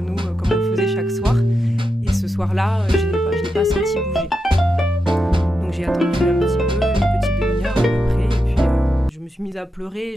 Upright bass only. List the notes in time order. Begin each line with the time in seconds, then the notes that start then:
Already playing: F2
0.45 A2
1.25 A#2
2.08 G2
2.90 E2
3.70 D2
4.23 muted upright bass stroke
4.51 F2
5.31 E2
5.86 muted upright bass stroke
6.13 C2
6.95 G1
7.76 A#1
8.56 C2